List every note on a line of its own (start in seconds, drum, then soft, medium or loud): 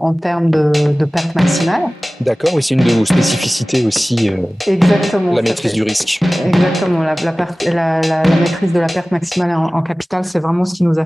0.53 kick loud
0.74 closed hi-hat medium
0.86 kick medium
1.17 closed hi-hat medium
1.39 snare loud
1.60 kick medium
1.60 closed hi-hat medium
2.03 closed hi-hat medium
2.46 closed hi-hat medium
2.57 kick medium
2.79 snare soft
2.89 closed hi-hat medium
3.10 snare loud
3.32 closed hi-hat medium
3.43 kick loud
3.74 closed hi-hat medium
3.96 kick loud
4.17 closed hi-hat medium
4.28 kick medium
4.60 closed hi-hat medium
4.82 snare loud
5.03 kick loud
5.03 closed hi-hat medium
5.46 closed hi-hat medium
5.89 closed hi-hat medium
6.00 kick medium
6.22 snare soft
6.32 closed hi-hat medium
6.53 snare loud
6.75 closed hi-hat medium
6.86 kick loud
7.17 closed hi-hat medium
7.39 kick loud
7.60 closed hi-hat medium
7.71 kick medium
8.03 closed hi-hat medium
8.24 snare loud
8.46 kick medium
8.46 closed hi-hat medium
8.89 closed hi-hat medium
9.32 closed hi-hat medium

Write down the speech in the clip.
en, termes de, de perte maximale. D'accord, oui, c'est une de vos spécificités aussi. Euh, Exactement. La maîtrise du risque. Exactement. La, la, la, maîtrise de la perte maximale en, capital, c'est vraiment ce qui nous a